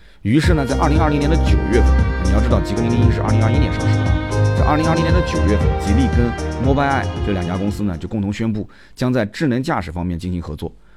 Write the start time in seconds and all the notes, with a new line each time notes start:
0.43 C3 G3 A#3 D#4 A#4, kick, riser, shaker
0.69 C2 C4, shaker
0.82 C2, shaker
0.95 D#4, kick, shaker
1.21 C2 G4, shaker
1.34 shaker
1.46 D#4 G4, kick, shaker
1.72 C2 C4, shaker
1.86 shaker
1.98 A#3, kick, shaker
2.24 C2 C4, shaker
2.38 shaker
2.49 C3 G#3 D#4 F4, kick, shaker
2.76 G#1 G#4, shaker
2.89 G#1, shaker
3.01 D#4, kick, shaker
3.26 G#1 C4 D#4, shaker
3.41 shaker
3.54 A#3, kick, shaker
3.80 G#1 C4, shaker
3.93 shaker
4.05 D#4, kick, shaker
4.30 G#1 G#4 C5, shaker
4.45 shaker
4.57 D#3 G3 G4, kick, shaker
4.83 D#2 D#4, shaker
4.96 D#2, shaker
5.08 A#3, kick, shaker
5.35 D#2 D#4, shaker
5.48 shaker
5.60 G4 A#4, kick, shaker
5.86 D#2 G4 A#4, shaker
6.00 shaker
6.13 G4, kick, shaker
6.38 D#2 D#4 A#4, shaker
6.51 shaker
6.63 G#3 C4 F4 G#4, kick, shaker
6.90 F2 D#4, shaker
7.03 F2, shaker
7.16 F4, kick, shaker
7.42 F2 G#4, shaker
7.55 shaker
7.67 F4, kick, shaker
7.93 F1 F4, shaker
8.07 shaker
8.20 D#5, kick, shaker
8.45 F2 C4, shaker
8.59 shaker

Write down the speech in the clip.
于是呢，在二零二零年的九月份啊，你要知道，极氪零零一是二零二一年上市的啊，在二零二零年的九月份，吉利跟 Mobileye 这两家公司呢，就共同宣布将在智能驾驶方面进行合作。